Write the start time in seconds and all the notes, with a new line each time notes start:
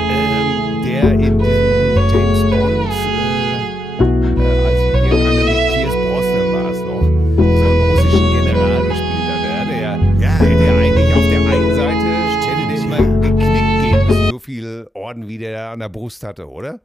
Already playing: E1 C#3 E3 A3 C#4 E4 G#4 A4
1.02 F#1 F#3 A3 F#4 G#4
1.41 B4
1.95 F#1 C#5
2.13 A3 F#4 G#4
2.52 B4
2.89 G#4
3.99 B1 B2 B3 E4 F#4
4.37 B1 B4
4.93 B1 C#5
5.11 B3 E4 A4 D#5
5.47 E5
5.87 B4
7.01 D#2
7.37 E1 E3 G#3 B3 E4 F#4 B4
7.95 E1 C#5
8.13 G#3 E4 F#4
8.54 B4
8.90 G#4
10.01 F#1
10.38 E1 C#3 E3 A3 C#4 E4 G#4 B4
10.94 E1 C#5
11.15 A3 C#4 G#4
11.52 B4
11.89 G#4
12.98 F#1 F#3 A3 F#4 A4
13.39 A4
13.91 F#1 C#5
14.08 A3 F#4 G#4 D#5